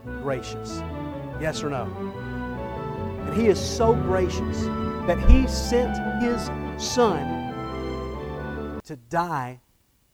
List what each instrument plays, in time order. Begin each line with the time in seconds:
0.06 double bass section B1, cello section B2, violin section B3 F#5, french horn section B3, viola section B3, clarinet B4
0.28 double bass section A1, cello section A2, viola section A3, violin section A3, french horn section A3, clarinet A4
0.70 double bass section E2, cello section E3, violin section E4 A5, french horn section E4, viola section E4, clarinet E5
0.91 double bass section D2, cello section D3, french horn section D4, violin section D4, viola section D4, clarinet D5
1.11 double bass section C#2, cello section C#3, violin section C#4, viola section C#4, french horn section C#4, clarinet C#5
1.32 double bass section B1, cello section B2, viola section B3, violin section B3 G5, french horn section B3, clarinet B4
1.53 double bass section A1, cello section A2, violin section A3, french horn section A3, viola section A3, clarinet A4
1.74 double bass section G1, cello section G2, viola section G3, violin section G3, french horn section G3, clarinet G4
1.85 cello section F#2, viola section F#3, french horn section F#3, clarinet F#4, violin section F#4
1.94 double bass section G1, cello section G2, violin section G3 B5, viola section G3, french horn section G3, clarinet G4
2.14 double bass section B1, cello section B2, violin section B3, french horn section B3, viola section B3, clarinet B4
2.55 cello section C#2, double bass section C#2, french horn section A3 G4, viola section A3, violin section E4 A4 A5, clarinet C#5
2.76 cello section D2, double bass section D2, clarinet A4
2.97 double bass section F#1, cello section F#2, clarinet C#5
3.17 double bass section E1, cello section E2, viola section G3, violin section C#4 G5, clarinet E5
3.37 double bass section F#1, cello section F#2, clarinet C#5
3.58 double bass section E1, cello section E2
3.78 double bass section D2, cello section D2, timpani D3, viola section F#3 B3, violin section D4 A4 F#5, french horn section F#4, clarinet A4
3.99 double bass section F#1, cello section F#2, clarinet G4
4.19 double bass section E1, cello section E2, clarinet F#4
4.31 clarinet E4
4.39 double bass section F#1, cello section F#2, viola section A3, violin section D4 A4 B5, clarinet F#4
4.60 double bass section D2, cello section D2, clarinet A4
4.81 double bass section E1, cello section E2
5.00 cello section C2, double bass section C2, french horn section A3 E4, clarinet D5, violin section A5
5.22 viola section E3 A3, violin section E4 A4, clarinet C5
5.43 viola section E3 A3, violin section E4 A4
5.63 cello section C#2, double bass section C#2, clarinet G5
5.84 viola section E3 A3, violin section E4 A4, clarinet F#5
6.05 viola section E3 A3, violin section E4 A4
6.24 cello section D2, double bass section D2, french horn section F#4, clarinet E5, violin section A5
6.45 viola section F#3 A3, violin section D4 A4, clarinet D5
6.64 viola section F#3 A3, violin section D4 A4
6.86 double bass section E1, cello section E2, french horn section B3 E4, violin section G5, clarinet A5
7.07 viola section E3 G3, violin section B3 E4, clarinet G5
7.28 viola section E3 G3, violin section B3 E4
7.48 double bass section C2, cello section C2, viola section E3 A3, violin section C4 E4 C6, clarinet A4
7.52 french horn section A3
7.71 clarinet G4
8.14 double bass section D2, cello section D2, viola section D3 A3, violin section C4 F#4 A5, french horn section C4 F#4, clarinet D5
8.36 clarinet B4
8.57 clarinet A4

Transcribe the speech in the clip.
gracious. Yes or no? And He is so gracious that He sent His Son to die